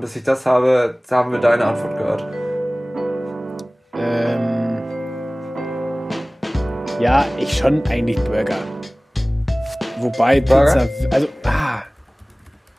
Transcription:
1.32 1.63 G2 medium
1.32 1.63 D3 medium
1.32 1.64 A3 medium
1.32 1.64 F#4 medium
1.32 1.64 B4 loud
1.64 2.88 G2 medium
1.64 2.88 D3 medium
1.64 2.88 A3 medium
1.64 2.88 F#4 medium
1.64 2.89 B4 loud
1.64 2.27 D5 medium
2.33 2.93 B4 medium
2.94 3.57 G2 medium
2.94 3.57 D3 medium
2.94 3.57 A3 medium
2.94 3.58 F#4 medium
2.94 3.58 B4 medium
2.94 3.26 B4 medium
3.93 4.23 A2 medium
3.93 4.24 E3 medium
3.93 4.25 C4 medium
3.93 4.25 G4 medium
3.93 4.25 B4 medium
4.25 5.48 A2 medium
4.25 5.49 E3 medium
4.25 5.49 C4 medium
4.25 5.49 G4 medium
4.25 5.50 C5 medium
4.25 4.88 E5 medium
4.90 5.52 C5 medium
5.55 6.17 A2 medium
5.55 6.18 E3 medium
5.55 6.18 C4 medium
5.55 6.18 G4 medium
5.55 5.87 C5 medium
5.55 6.19 C5 loud
6.10 snare medium
6.43 snare medium
6.54 6.85 G2 medium
6.54 6.85 D3 medium
6.54 6.86 A3 medium
6.54 6.86 F#4 medium
6.54 6.86 B4 loud
6.54 kick loud
6.54 closed hi-hat loud
6.86 8.09 G2 medium
6.86 8.10 D3 medium
6.86 8.10 A3 medium
6.86 8.10 F#4 medium
6.86 8.11 B4 loud
6.86 7.48 D5 medium
6.86 closed hi-hat medium
7.08 kick medium
7.20 snare loud
7.20 closed hi-hat loud
7.41 closed hi-hat soft
7.52 8.16 B4 medium
7.52 kick medium
7.52 closed hi-hat medium
7.85 kick medium
7.85 closed hi-hat medium
8.16 8.78 G2 medium
8.16 8.79 D3 medium
8.16 8.79 A3 medium
8.16 8.79 F#4 medium
8.16 8.46 B4 medium
8.16 8.80 B4 medium
8.16 kick medium
8.16 closed hi-hat medium
8.50 snare loud
8.50 closed hi-hat medium
8.83 closed hi-hat medium
9.16 9.41 A1 medium
9.16 closed hi-hat loud
9.48 10.10 E5 medium
9.48 kick loud
9.48 closed hi-hat medium
9.81 snare loud
9.81 closed hi-hat loud
10.13 10.75 C5 medium
10.13 closed hi-hat medium
10.33 10.83 C2 loud
10.33 kick medium
10.46 closed hi-hat medium
10.79 11.08 C5 medium
10.79 closed hi-hat medium
11.00 11.09 B1 medium
11.11 snare loud
11.11 closed hi-hat medium
11.44 11.60 G#1 medium
11.44 closed hi-hat medium

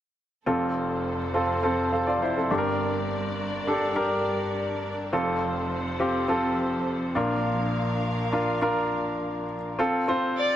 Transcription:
0.46 2.46 F1 medium
0.46 2.48 F2 medium
0.46 2.46 F2 medium
0.46 2.48 F3 medium
0.46 2.48 C4 medium
0.46 1.16 C4 medium
0.46 1.16 F4 medium
0.46 2.48 A4 medium
0.46 1.16 A4 medium
0.46 2.48 C5 medium
1.34 1.57 C4 medium
1.34 1.57 F4 soft
1.34 1.57 A4 medium
1.63 1.92 C4 medium
1.63 1.92 F4 medium
1.63 1.91 A4 medium
1.92 2.06 A4 soft
1.92 2.06 F5 soft
2.07 2.21 F4 soft
2.07 2.20 D5 medium
2.22 2.36 E4 soft
2.22 2.35 C5 soft
2.37 2.64 C4 soft
2.37 2.50 A4 soft
2.50 4.80 G1 medium
2.50 5.09 G2 medium
2.50 4.80 G2 medium
2.50 5.10 G3 medium
2.50 5.10 D4 medium
2.50 3.43 D4 medium
2.50 3.44 G4 medium
2.50 2.57 A4 medium
2.50 5.10 A#4 medium
2.50 5.10 D5 medium
2.58 3.47 A#4 medium
3.67 3.90 D4 medium
3.67 3.90 G4 soft
3.67 3.91 A4 medium
3.95 4.89 D4 medium
3.95 4.89 G4 medium
3.95 4.89 A#4 medium
5.12 7.12 F1 medium
5.12 7.14 F2 medium
5.12 7.12 F2 medium
5.12 9.74 F3 medium
5.12 7.14 C4 medium
5.12 5.82 C4 medium
5.12 5.82 F4 medium
5.12 7.14 A4 medium
5.12 5.83 A4 medium
5.12 7.14 C5 medium
6.00 6.23 C4 medium
6.00 6.23 F4 medium
6.00 6.23 G4 medium
6.28 7.16 C4 medium
6.28 7.14 F4 medium
6.28 7.16 A4 medium
7.15 9.45 A#1 medium
7.15 9.45 A#2 medium
7.15 9.76 A#2 medium
7.15 8.09 D4 medium
7.15 9.76 D4 medium
7.15 8.09 F4 medium
7.15 8.10 A#4 medium
7.15 9.76 A#4 medium
7.15 9.76 F5 medium
8.32 8.56 D4 medium
8.32 8.56 F4 medium
8.32 8.56 A#4 medium
8.61 9.55 D4 medium
8.61 9.55 F4 medium
8.61 9.55 A#4 medium
9.79 10.02 C4 medium
9.79 10.02 F4 medium
9.79 10.02 A4 medium
10.08 10.56 C4 medium
10.08 10.56 F4 medium
10.08 10.56 C5 medium
10.38 10.56 D5 medium

